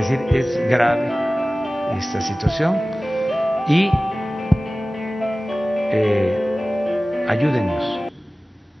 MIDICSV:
0, 0, Header, 1, 3, 480
1, 0, Start_track
1, 0, Key_signature, 0, "major"
1, 0, Tempo, 548948
1, 236, Time_signature, 4, 2, 24, 8
1, 7075, End_track
2, 0, Start_track
2, 0, Title_t, "Soft synth lead"
2, 0, Program_c, 0, 80
2, 0, Note_on_c, 0, 71, 89
2, 445, Note_off_c, 0, 71, 0
2, 471, Note_on_c, 0, 72, 93
2, 714, Note_on_c, 0, 74, 101
2, 727, Note_off_c, 0, 72, 0
2, 948, Note_off_c, 0, 74, 0
2, 954, Note_on_c, 0, 76, 102
2, 1434, Note_on_c, 0, 74, 96
2, 1447, Note_off_c, 0, 76, 0
2, 1676, Note_on_c, 0, 79, 116
2, 1689, Note_off_c, 0, 74, 0
2, 2159, Note_on_c, 0, 76, 103
2, 2172, Note_off_c, 0, 79, 0
2, 2638, Note_off_c, 0, 76, 0
2, 2643, Note_on_c, 0, 72, 102
2, 2889, Note_on_c, 0, 76, 107
2, 2902, Note_off_c, 0, 72, 0
2, 3127, Note_on_c, 0, 79, 107
2, 3140, Note_off_c, 0, 76, 0
2, 3842, Note_off_c, 0, 79, 0
2, 4550, Note_on_c, 0, 76, 108
2, 4659, Note_off_c, 0, 76, 0
2, 4793, Note_on_c, 0, 74, 110
2, 5264, Note_on_c, 0, 72, 99
2, 5277, Note_off_c, 0, 74, 0
2, 5737, Note_on_c, 0, 74, 103
2, 5750, Note_off_c, 0, 72, 0
2, 7075, Note_off_c, 0, 74, 0
2, 7075, End_track
3, 0, Start_track
3, 0, Title_t, "Clean electric guitar"
3, 0, Program_c, 1, 27
3, 0, Note_on_c, 1, 52, 89
3, 0, Note_on_c, 1, 57, 58
3, 0, Note_on_c, 1, 60, 62
3, 0, Note_on_c, 1, 67, 67
3, 237, Note_off_c, 1, 52, 0
3, 243, Note_on_c, 1, 53, 79
3, 284, Note_off_c, 1, 57, 0
3, 284, Note_off_c, 1, 60, 0
3, 481, Note_on_c, 1, 59, 65
3, 719, Note_on_c, 1, 62, 57
3, 958, Note_off_c, 1, 67, 0
3, 962, Note_on_c, 1, 67, 68
3, 1190, Note_off_c, 1, 62, 0
3, 1200, Note_on_c, 1, 62, 56
3, 1438, Note_off_c, 1, 67, 0
3, 1441, Note_on_c, 1, 67, 70
3, 1673, Note_off_c, 1, 59, 0
3, 1683, Note_on_c, 1, 59, 66
3, 1919, Note_off_c, 1, 53, 0
3, 1922, Note_on_c, 1, 52, 86
3, 1967, Note_off_c, 1, 62, 0
3, 1968, Note_off_c, 1, 59, 0
3, 2152, Note_off_c, 1, 52, 0
3, 2162, Note_on_c, 1, 52, 93
3, 2396, Note_on_c, 1, 57, 67
3, 2422, Note_off_c, 1, 67, 0
3, 2639, Note_on_c, 1, 60, 63
3, 2875, Note_on_c, 1, 67, 67
3, 3115, Note_off_c, 1, 60, 0
3, 3118, Note_on_c, 1, 60, 62
3, 3340, Note_off_c, 1, 67, 0
3, 3351, Note_on_c, 1, 67, 71
3, 3592, Note_off_c, 1, 57, 0
3, 3595, Note_on_c, 1, 57, 60
3, 3829, Note_off_c, 1, 60, 0
3, 3833, Note_on_c, 1, 60, 65
3, 4070, Note_off_c, 1, 57, 0
3, 4073, Note_on_c, 1, 57, 90
3, 4080, Note_off_c, 1, 52, 0
3, 4122, Note_off_c, 1, 67, 0
3, 4310, Note_off_c, 1, 57, 0
3, 4320, Note_on_c, 1, 57, 64
3, 4556, Note_off_c, 1, 60, 0
3, 4560, Note_on_c, 1, 60, 63
3, 4802, Note_on_c, 1, 66, 66
3, 5030, Note_off_c, 1, 60, 0
3, 5041, Note_on_c, 1, 60, 62
3, 5264, Note_off_c, 1, 66, 0
3, 5274, Note_on_c, 1, 66, 69
3, 5509, Note_off_c, 1, 57, 0
3, 5519, Note_on_c, 1, 57, 61
3, 5744, Note_off_c, 1, 60, 0
3, 5754, Note_on_c, 1, 60, 64
3, 6000, Note_on_c, 1, 53, 86
3, 6043, Note_off_c, 1, 60, 0
3, 6043, Note_off_c, 1, 66, 0
3, 6046, Note_off_c, 1, 57, 0
3, 6232, Note_on_c, 1, 59, 67
3, 6472, Note_on_c, 1, 62, 65
3, 6719, Note_on_c, 1, 65, 67
3, 6950, Note_off_c, 1, 62, 0
3, 6954, Note_on_c, 1, 60, 66
3, 7075, Note_off_c, 1, 53, 0
3, 7075, Note_off_c, 1, 59, 0
3, 7075, Note_off_c, 1, 60, 0
3, 7075, Note_off_c, 1, 65, 0
3, 7075, End_track
0, 0, End_of_file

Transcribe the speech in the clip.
decir es grave esta situación y eh, ayúdennos,